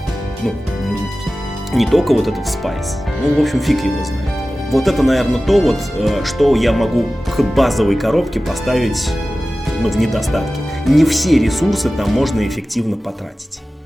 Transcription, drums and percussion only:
0.07 kick, snare, closed hi-hat
0.22 floor tom
0.37 closed hi-hat
0.52 floor tom
0.67 kick, closed hi-hat
0.97 closed hi-hat
1.12 closed hi-hat
1.26 kick, snare, closed hi-hat
1.57 closed hi-hat
1.72 floor tom
1.87 kick, closed hi-hat
2.17 closed hi-hat
2.47 kick, snare
2.77 mid tom
2.92 floor tom
3.07 kick, crash
3.37 ride
3.67 kick, snare, clap
3.97 ride
4.12 floor tom
4.27 kick, ride
4.57 floor tom, ride
4.86 kick, snare, clap, ride
5.02 floor tom
5.17 ride
5.32 floor tom
5.47 kick, ride
5.77 ride
6.07 kick, snare, clap, ride
6.37 ride
6.52 floor tom
6.67 kick, ride
6.98 ride
7.26 kick, snare, clap, ride
7.42 floor tom
7.57 kick
7.72 floor tom
7.87 ride
8.17 ride
8.47 kick, snare, clap, ride
8.77 ride
8.92 floor tom
9.07 kick, ride
9.37 floor tom, ride
9.66 kick, snare, clap, ride
9.82 floor tom
9.97 ride
10.12 floor tom
10.27 kick, ride
10.57 ride
10.87 kick, snare, clap
11.17 ride
11.32 floor tom
11.47 kick, ride
11.77 floor tom, ride
12.06 kick, snare, clap, ride
12.22 floor tom
12.37 ride
12.52 floor tom

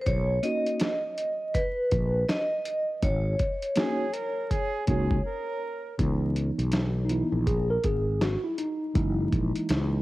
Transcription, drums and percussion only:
0.06 kick, closed hi-hat
0.43 closed hi-hat
0.66 closed hi-hat
0.79 snare, closed hi-hat
1.18 closed hi-hat
1.55 kick, closed hi-hat
1.92 kick, closed hi-hat
2.29 snare, closed hi-hat
2.66 closed hi-hat
3.03 kick, closed hi-hat
3.39 kick, closed hi-hat
3.62 closed hi-hat
3.76 snare, closed hi-hat
4.14 closed hi-hat
4.51 kick, closed hi-hat
4.87 kick, closed hi-hat
5.11 kick
5.99 kick, closed hi-hat
6.36 closed hi-hat
6.59 closed hi-hat
6.72 snare, closed hi-hat
7.10 closed hi-hat
7.47 kick, closed hi-hat
7.84 kick, closed hi-hat
8.21 snare, closed hi-hat
8.58 closed hi-hat
8.95 kick, closed hi-hat
9.32 kick, closed hi-hat
9.55 closed hi-hat
9.69 snare, closed hi-hat

